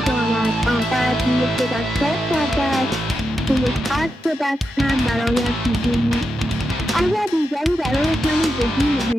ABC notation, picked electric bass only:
X:1
M:4/4
L:1/16
Q:1/4=158
K:Dm
V:1 name="Picked electric bass" clef=bass
A,,,4 A,,,4 A,,,2 A,,,2 A,,,4 | A,,,2 A,,,2 A,,,2 A,,,2 E,,4 G,,2 A,,,2 | D,,, D,,,2 D,,, D,,, D,,, C,, D,,, ^G,,, D,,, z6 | z2 D,,, G,,, D,,, D,,, z D,,, D,,, A,,,2 D,,, D,,, D,,, D,,,2 |
D,,, D,,,2 D,,, D,,, D,,, C,, D,,, ^G,,, D,,, z6 | z2 D,,, G,,, D,,, D,,, F,,,4 G,,,2 C,,3 G,,, |]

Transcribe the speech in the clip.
دارد. آنقدر روی خودش کار کرده است که یک حرف بد هم برایش مهم نیست اگر دیگری برایش من ذهنی مهم